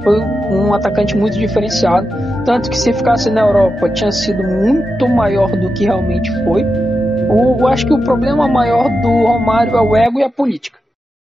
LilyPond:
<<
  \new Staff \with { instrumentName = "Pipe organ" } { \time 12/8 \key ees \major \tempo 4. = 47 ees''4. d''8 c''8 bes'8 c''8. d''16 ees''16 d''16 c''16 d''16 ees''16 c''16 d''16 ees''16 | d''4. c''4. bes'8. d''16 ees''16 f''4.~ f''16 | }
  \new Staff \with { instrumentName = "Pipe organ" } { \clef bass \time 12/8 \key ees \major << { g16 c'16 bes8 f8 g16 a16 bes8 c'16 d'16 ees'8 c'8 bes8 a8 g8 a8 | f8 g8 a2 bes4. c'16 d'16 bes16 a16 g16 f16 | } \\ { <ees, ees>8 <d, d>8 <c, c>8 <bes,, bes,>8 <a,, a,>8 <g,, g,>8 <c, c>8 <a,, a,>8 <g,, g,>8 <a,, a,>4. | <f,, f,>16 <bes,, bes,>16 <a,, a,>8 <ees,, ees,>8 <f,, f,>16 <g,, g,>16 <a,, a,>8 <bes,, bes,>16 <c, c>16 <d, d>8 <bes,, bes,>8 <a,, a,>8 <g,, g,>8 <f,, f,>8 <g,, g,>8 | } >> }
>>